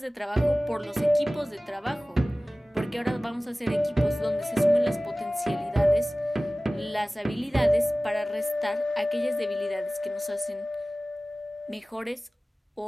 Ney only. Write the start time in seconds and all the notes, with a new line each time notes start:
3.96 D5
4.41 E5
4.56 D5
4.85 E5
5.15 F5
5.75 D5
6.58 E5
6.68 D5
6.77 C#5
6.86 D5
7.54 D5